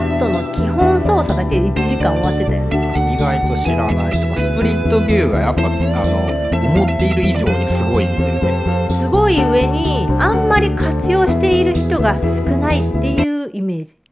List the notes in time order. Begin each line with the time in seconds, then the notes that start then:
Already playing: E2 B2 E3 B3 D4 E4 G4 B4 D5 E5
0.09 D4 G4 B4 E5
0.33 D4 G4 B4 E5, tambourine
0.56 E2 D4 G4 B4 E5
0.80 E2 D4 G4 B4 E5 G5
1.04 E2 D4 G4 B4 D5 B5
1.27 D2 D4 G4 B4 E5 B5, tambourine
1.51 C2 D4 G4 B4 E5
1.76 D2 A2 D3 D4 F#4 A4 C5 F#5
1.99 D2 D4 F#4 A4 C5 D5
2.23 D2 D4 F#4 A4 F#5, tambourine
2.47 C2 D4 F#4 A4 D5
2.71 D2 D4 F#4 A4 E5 F#5
2.95 D2 D4 F#4 A4 F#5
3.19 D2 D4 F#4 A4 F#5, tambourine
3.43 D2 D4 F#4 A4 F#5
3.65 E2 B2 E3 B3 E4 G#4 B4 E5 G#5
3.89 E2 B3 E4 G#4 B4 E5
4.12 E2 B3 E4 G#4 E5, tambourine
4.36 D2 B3 E4 G#4 B4 E5
4.61 E2 B3 E4 G#4 E5
4.84 E2 B3 E4 G#4 E5
5.09 E2 B3 E4 G#4 E5, tambourine
5.33 D2 B3 E4 G#4 E5
5.56 E2 E3 A3 C4 E4 A4 C5 E5
5.80 E2 C4 E4 A4 D5 E5
6.04 E2 C4 E4 A4 E5, tambourine
6.28 D2 C4 E4 A4 D5 E5
6.51 E2 C4 E4 A4 E5
6.75 E2 C4 E4 A4 E5 F5
6.88 E5
6.99 E2 C4 E4 A4 B4, tambourine
7.12 E5
7.22 E2 C4 E4 A4 E5
7.36 D5
7.46 F2 C3 F3 C4 G4 A4 C5 F5
7.70 F2 C4 G4 A4 G5
7.94 F2 C4 G4 A4 F5, tambourine
8.18 E2 C4 G4 A4 F5
8.41 F2 C4 G4 A4 B4
8.65 F2 C4 G4 A4 F5
8.89 F2 C4 G4 A4 F5, tambourine
9.12 C2 C4 G4 A4 F5
9.36 D2 A2 D3 D4 F#4 A4 F#5
9.60 D2 D4 F#4 A4 F#5
9.84 D2 D4 F#4 A4 F#5, tambourine
10.08 C2 D4 F#4 A4 C5
10.31 D2 D4 F#4 A4 F#5
10.55 D2 D4 F#4 A4 F#5
10.79 D2 D4 F#4 A4 C5, tambourine
11.03 D2 D4 F#4 A4 F#5
11.27 E2 B2 E3 B3 E4 G#4 B4 E5
11.50 E2 B3 E4 G#4 E5
11.74 E2 B3 E4 G#4 E5, tambourine
11.98 D2 B3 E4 G#4 E5
12.22 E2 B3 E4 G#4 E5
12.45 E2 B3 E4 G#4 E5
12.69 E2 B3 E4 G#4 E5 G#5, tambourine
12.93 D2 B3 E4 G#4 E5
13.17 E2 E3 A3 C4 E4 A4 C5 E5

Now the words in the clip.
の基本操作だけで1時間終わってたよね。意外と知らないとかスプリットビューがやっぱつあの思っている以上にすごいんだよね。すごい上にあんまり活用している人が少ないっていうイメージ。